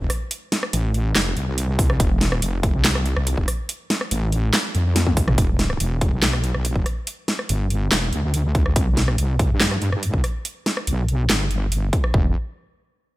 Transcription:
0.10 cross-stick, open hi-hat
0.31 closed hi-hat
0.52 snare, closed hi-hat
0.63 cross-stick
0.73 A1, closed hi-hat
0.94 closed hi-hat
1.15 F1, snare, clap, closed hi-hat
1.37 C2, closed hi-hat
1.58 closed hi-hat
1.79 kick, open hi-hat
1.90 cross-stick
2.00 F1, kick, closed hi-hat
2.21 snare, closed hi-hat
2.32 cross-stick
2.42 F1, closed hi-hat
2.63 kick, closed hi-hat
2.74 C2
2.85 snare, clap, closed hi-hat
2.95 cross-stick
3.06 closed hi-hat
3.17 C2, cross-stick
3.27 closed hi-hat
3.38 F1, kick
3.48 cross-stick, open hi-hat
3.69 closed hi-hat
3.90 snare, closed hi-hat
4.01 cross-stick
4.11 A1, closed hi-hat
4.32 closed hi-hat
4.54 snare, clap, closed hi-hat
4.75 F2, closed hi-hat
4.96 snare, closed hi-hat, high tom
5.07 kick, high tom
5.17 C2, kick, open hi-hat
5.28 A1, cross-stick, mid tom
5.38 E1, kick, closed hi-hat
5.59 snare, closed hi-hat
5.70 cross-stick
5.80 E1, closed hi-hat
6.01 kick, closed hi-hat
6.12 B1
6.22 snare, clap, closed hi-hat
6.33 cross-stick
6.44 closed hi-hat
6.54 B1, cross-stick
6.65 closed hi-hat
6.76 E1, kick
6.86 cross-stick, closed hi-hat
7.07 closed hi-hat
7.28 snare, closed hi-hat
7.39 cross-stick
7.49 G1, closed hi-hat
7.70 closed hi-hat
7.92 E1, snare, clap, closed hi-hat
8.13 D2, closed hi-hat
8.34 closed hi-hat
8.55 kick, closed hi-hat
8.66 cross-stick
8.76 C2, kick, closed hi-hat
8.97 snare, closed hi-hat
9.08 cross-stick
9.18 C2, closed hi-hat
9.39 kick, closed hi-hat
9.50 G2
9.60 snare, clap, closed hi-hat
9.71 cross-stick
9.82 closed hi-hat
9.92 G2, cross-stick
10.03 closed hi-hat
10.14 C2, kick
10.24 cross-stick, closed hi-hat
10.45 closed hi-hat
10.66 snare, closed hi-hat
10.77 cross-stick
10.87 B1, closed hi-hat
11.09 closed hi-hat
11.29 G1, snare, clap, closed hi-hat
11.51 closed hi-hat
11.72 closed hi-hat
11.93 kick, closed hi-hat
12.04 cross-stick
12.14 E1, kick

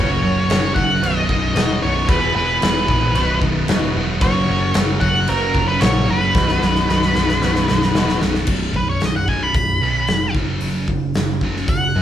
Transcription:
Already playing: F#1 F#2 C#3 F#3 A#3 C#4 F#4 A#4 C#5
0.00 F#4
0.22 F#1 F#2 C#3 F#3
0.48 F#1 F#2 C#3 F#3 A#3 C#4 F#4, snare, cowbell, crash
0.74 F#1 F#2 C#3 F#3 A#3 C#4 F#4 F#5, kick
0.79 F#3
1.02 B0 B1 F#2 B2 F#3 B3 D#4 F#4 B4 D#5, cowbell, crash
1.06 F#4
1.29 B0 B1 F#2 B2, kick
1.55 D#1 B1 F#2 B2 F#3 B3 D#4 F#4, snare, cowbell, crash
1.81 B0 B1 F#2 B2 B3 D#4 F#4 C#5
2.08 E1 E2 B2 E3 B3 E4 G#4 B4, kick, cowbell, crash
2.12 G#4
2.35 E1 E2 B2 E3 B4
2.62 E1 E2 B2 E3 B3 E4 G#4, snare, cowbell, crash
2.88 A#1 E2 B2 E3 E4 G#4, kick
2.93 B3
3.14 B0 B1 F#2 B2 F#3 B3 D#4 F#4 B4, cowbell, crash
3.19 D#4 F#4
3.41 B0 B1 F#2 B2, kick
3.67 D#1 B1 F#2 B2 F#3 B3 D#4 F#4, snare, cowbell, crash
3.95 E1 B1 F#2 B2 B3 D#4 F#4
4.21 F#1 F#2 C#3 F#3 A#3 C#4 F#4 A#4 C#5, kick, cowbell, crash
4.47 F#1 F#2 C#3 F#3
4.74 F#1 F#2 C#3 F#3 A#3 C#4 F#4, snare, cowbell, crash
5.00 F#1 F#2 C#3 F#3 C#4 F#4 F#5, kick
5.05 F#3 A#3
5.27 F#1 F#2 C#3 F#3 A#3 C#4 F#4 A#4, cowbell, crash
5.54 F#1 F#2 C#3 F#3, kick
5.68 B4
5.80 A#1 F#2 C#3 F#3 A#3 C#4 C#5, snare, cowbell, crash
5.84 F#4
6.07 F#1 F#2 C#3 F#3 A#3 B4
6.35 B0 B1 F#2 B2 F#3 B3 C4 D#4 E4 F#4 G4 C5, kick, snare, cowbell
6.48 snare
6.56 B3 D#4 F#4 B4
6.61 B0 B1 F#2 B2, snare
6.75 snare
6.88 B0 B1 F#2 B2 F#3 B3 D#4 F#4, snare, cowbell
7.02 snare
7.15 B0 B1 F#2 B2 B3 D#4 F#4, snare
7.29 snare
7.41 B0 B1 F#2 B2 F#3 B3 D#4 F#4, snare, cowbell
7.55 snare
7.68 B0 B1 F#2 B2, snare
7.82 snare
7.94 D#1 B1 F#2 B2 F#3 B3 D#4 F#4, snare, cowbell
8.09 snare
8.21 B0 B1 F#2 B2 B3 D#4 F#4, snare
8.35 snare
8.47 B0 B1 F#2 B2, kick, crash
8.74 B0 B1 F#2 B4, kick
8.90 C#5
9.01 B0 B1 F#2, snare, open hi-hat
9.05 D#5
9.16 F#5
9.28 B0 B1 F#2 B2 G#5, kick
9.43 B5
9.54 B0 B1 F#2 B5, kick, open hi-hat
9.81 B1 F#2 B2
10.07 F1 B1 F#2, snare, open hi-hat
10.35 F#1 F#2 C#3 F#3, kick
10.61 F#1 F#2 C#3 F#3, open hi-hat
10.88 F#1 F#2 C#3, kick
11.14 F#1 F#2 C#3, snare, open hi-hat
11.41 F#1 F#2 C#3 F#3, kick
11.56 snare
11.68 F#1 F#2 C#3 F#5, kick, open hi-hat
11.95 F#2 C#3 F#3

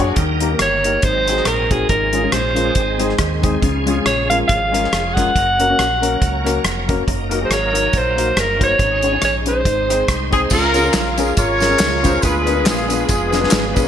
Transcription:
Already playing: F#2 F#3 A#3 D4 G#4
0.00 D4 F#4 G#4 C#5 F#5
0.15 D#2 D#3 G3 A#3 D#4 A#4, kick, closed hi-hat
0.40 A#3 D#4 G4 A#4, closed hi-hat
0.51 A#3 D#4 G4 A#4
0.59 G1 C#5, cross-stick, closed hi-hat
0.84 A#3 D#4 G4 A#4, closed hi-hat
1.02 G#1 G#2 F#3 C4 D#4 G#4 C5, kick, closed hi-hat
1.27 C4 D#4 F#4 G#4, cross-stick, closed hi-hat
1.37 cross-stick
1.45 A#1 A#4, cross-stick, closed hi-hat
1.70 C4 D#4 F#4 G#4 A#4, kick, closed hi-hat
1.89 G#1 G#2 F3 G#3 C#4 G#4 A#4, kick, closed hi-hat
2.12 G#3 C#4 F4 G#4, closed hi-hat
2.22 G#3 C#4 F4 G#4
2.32 A#1 C5, cross-stick, closed hi-hat
2.54 G#3 C#4 F4 A#4, closed hi-hat
2.74 G#1 G#2 D#3 G#3 C4 G4, kick, closed hi-hat
2.81 G#4
2.98 G#3 C4 D#4 G#4, closed hi-hat
3.09 cross-stick
3.18 D#2, kick, cross-stick, closed hi-hat
3.41 G#3 C4 D#4 G#4, kick, closed hi-hat
3.61 C#2 C#3 F3 G#3 C#4 G#4, kick, closed hi-hat
3.86 G#3 C#4 F4 G#4, closed hi-hat
3.96 G#3 C#4 F4 G#4
4.06 A#1 C#5, cross-stick, closed hi-hat
4.29 G#3 C#4 F4 A#4 F5, closed hi-hat
4.48 G#1 F5, kick, closed hi-hat
4.72 G#3 C#4 F4 A#4, cross-stick, closed hi-hat
4.84 cross-stick
4.92 F1, cross-stick, closed hi-hat
5.08 F5
5.14 G#3 C#4 F4 A#4 F#5, kick, closed hi-hat
5.35 F#1 F#3 A#3 C#4 A#4, kick, closed hi-hat
5.59 A#3 C#4 F#4 A#4, closed hi-hat
5.68 A#3 C#4 F#4 A#4
5.79 A#1, cross-stick, closed hi-hat
6.01 A#3 C#4 F#4 A#4, closed hi-hat
6.22 C#2, kick, closed hi-hat
6.44 A#3 C#4 F#4 A#4, cross-stick, closed hi-hat
6.64 F1, cross-stick, closed hi-hat
6.88 A#3 C#4 F#4 A#4, kick, closed hi-hat
7.07 F#1 F#3 A#3 D#4 A#4, kick, closed hi-hat
7.29 A#3 D#4 F#4 A#4, closed hi-hat
7.39 A#3 D#4 F#4 G#4
7.45 C5
7.50 G#1 C#5, cross-stick, closed hi-hat
7.72 A#3 D#4 F#4 A#4, closed hi-hat
7.93 A#1, kick, closed hi-hat
7.97 C5
8.16 A#3 D#4 F#4 A#4, closed hi-hat
8.36 G1 A#4, cross-stick, closed hi-hat
8.59 A#3 D#4 F#4 C5, kick, closed hi-hat
8.63 C#5
8.78 G#1 G#2 G#3 C#4 D#4 C5, kick, closed hi-hat
8.84 C#5
9.02 C#4 D#4 G#4 C#5, closed hi-hat
9.12 C#4 D#4 G#4 C#5
9.22 A#1 C#5, cross-stick, closed hi-hat
9.46 C#4 D#4 G#4 C5, closed hi-hat
9.64 G#1 G#2 G#3 C4 D#4 A#4, kick, closed hi-hat
9.70 C5
9.89 C4 D#4 G#4 C5, cross-stick, closed hi-hat
10.08 C2, kick, cross-stick, closed hi-hat
10.31 C4 D#4 G#4 C5, kick, closed hi-hat
10.50 C#2 C#3 G#3 C#4 F4 A#4, kick, crash, tambourine
10.74 C#4 F4 G#4 A#4, closed hi-hat, tambourine
10.84 C#4 F4 G#4 A#4
10.93 A#1, snare, clap, closed hi-hat, tambourine
11.17 C#4 F4 G#4 A#4, closed hi-hat, tambourine
11.37 G#1 F4 A#4 C#5, kick, closed hi-hat, tambourine
11.60 C#4 F4 G#4 A#4, snare, closed hi-hat, tambourine
11.69 C#4 F4 G#4 A#4
11.79 C#2, snare, clap, closed hi-hat, tambourine
12.03 C#4 F4 G#4 C5, kick, closed hi-hat, tambourine
12.12 C#4 F4 G#4 A#4
12.22 D2 D3 G#3 B3 D4 F4 G#4 B4, kick, closed hi-hat, tambourine
12.46 B3 D4 G#4 A#4, closed hi-hat, tambourine
12.54 B3 D4 G#4 A#4
12.65 A#1 B3 F4 G#4, snare, clap, closed hi-hat, tambourine
12.88 B3 D4 G#4 B4, closed hi-hat, tambourine
13.06 F1 B3 F4 G#4, kick, closed hi-hat, tambourine
13.31 B3 D4 G#4 B4, snare, closed hi-hat, tambourine
13.39 B3 D4 G#4 B4
13.44 snare
13.51 G#1, snare, clap, closed hi-hat, tambourine
13.74 B3 C#4 D4 F4 G#4 B4, kick, closed hi-hat, tambourine
13.83 B3 D4 G#4

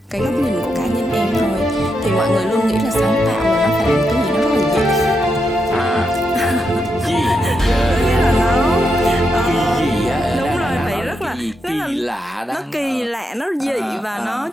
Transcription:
0.15 F1 F2 C3 F3 A3 C4 A4 C5 F5 A5
0.40 F1 D4 A4 D5
0.64 C4 C5
0.88 F1 A4
1.10 F1 F4 A4 F5
1.33 F1 E4 A4 E5
1.57 F1 D4 F4 D5
1.80 F1 A4
1.92 C4 C5
2.03 A1 A2 E3 C#4 A4 C#5 E5
2.26 A1 A4
2.49 A3 A4
2.72 A1 A3 A4
2.94 A1 C#4 A4 C#5
3.17 A1 A4
3.40 A1 E4 E5
3.63 A1 A4
3.85 D2 F3 A3 D4 A4 D5 F5 A5
4.08 D2 E4 A4 E5
4.30 D4 D5
4.54 D2 A4
4.75 D2 G4 A4 G5
4.99 D2 A4
5.22 D2 F4 F5
5.46 D2 A4
5.69 F2 C3 F4 A4 F5
5.79 F2
5.87 F2
5.94 F2 A4
6.02 F2
6.10 F2
6.18 F2 F5
6.26 F2
6.33 F2
6.41 F2 A4 G5
6.49 F2
6.57 F2
6.64 F2 A4 F5
6.72 F2
6.79 F2
6.87 F2 A4
6.95 F2
7.02 F2
7.10 F2 F4 A#5
7.18 F2
7.27 F2
7.34 F2 A4 A5
7.41 F2
7.49 F2
7.58 F2 C3 F3 A3 C4 F4 A4 F5 A5, concert bass drum, crash
7.68 F2
7.75 F2
7.81 F2
7.89 F2
7.95 F2
8.01 F2
8.07 F2
8.14 F2
8.21 F2
8.28 F2
8.34 F2
8.41 F2
8.47 F2
8.53 F2
8.60 F2
8.67 F2
8.74 F2
8.80 F2
8.87 F2
8.93 F2
9.00 F2
9.07 F2
9.13 F2
9.19 F2
9.26 F2
9.32 F2
9.39 F2
9.45 F2
9.52 F2
9.58 F2
9.64 F2
9.71 F2
9.78 F2
9.84 F2
9.91 F2
9.97 F2
10.03 F2
10.10 F2
10.16 F2
10.23 F2
10.30 F2
10.36 F2
10.42 F2
10.49 F2
10.55 F2
10.61 F2
10.67 F2
10.73 F2

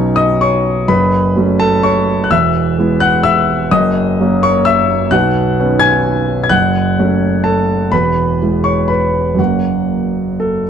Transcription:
Already playing: B1 B2 F#3 C#4 D#4 C#5 C#6
0.16 D#5 D#6
0.41 C#5 C#6
0.88 F#1 F#2 B4 B5
1.36 F#3 A3 C#4
1.60 A4 A5
1.83 C#5 C#6
2.24 F#6
2.31 E1 E2 E5 E6
2.78 G#3 B3 E4
3.00 F#5 F#6
3.23 E5 E6
3.71 F#1 F#2 D#5 D#6
4.20 F#3 A#3 C#4
4.43 C#5 C#6
4.65 E5 E6
5.11 B1 B2 F#5 F#6
5.59 D#3 B3 C#4
5.79 G#5 G#6
6.44 G#6
6.49 F#1 F#2 F#5 F#6
6.99 F#3 A3 C#4
7.44 A4 A5
7.92 E1 E2 B4 B5
8.42 G#3 B3 E4
8.64 C#5 C#6
8.88 B4 B5
9.35 F#2 F#3 A#3 C#4 F#5
9.39 F#1 F#4
10.40 A4

